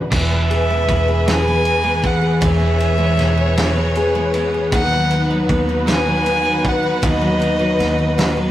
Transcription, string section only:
Already playing: F#4
0.10 E3 B3 G#4 B4
2.43 C#5
4.74 D#3 F#4 B4

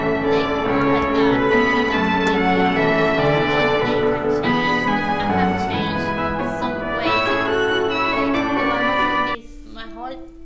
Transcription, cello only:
Already playing: E3
0.23 D3
0.65 C#3
1.30 B2
1.51 B3
1.92 A3
2.34 F#3
2.76 E3
3.18 D3
3.81 B2
4.44 B3
4.86 G#3
5.29 F#3
5.73 G#3
7.05 E4
7.27 G#4
7.48 F#4
7.92 E4
8.14 C#4
8.35 D4
8.56 C#4
8.78 B3

